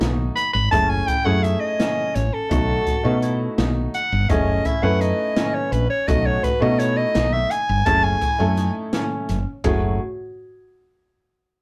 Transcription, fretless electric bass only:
0.01 B1
0.55 G#1
0.72 F#1
1.26 F#2
2.16 A1
2.51 B1
3.05 B2
3.58 B1
4.12 G1
4.30 F#1
4.83 F#2
5.72 A#1
6.08 B1
6.62 B2
7.16 B1
7.69 G1
7.86 F#1
8.40 F#2
9.29 F#1
9.65 F#1

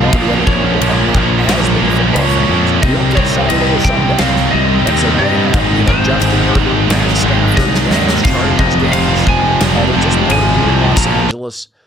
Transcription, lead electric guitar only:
Already playing: F5
0.47 C#5
2.14 C#5
2.82 D#5
3.15 C#5
3.49 D#5
3.84 G5
4.19 F5
4.51 D#5
5.19 D#5
5.89 C5
7.57 D#5
8.24 F5
8.59 D#5
8.92 F5
9.28 G#5
10.31 G#5
10.97 A#5

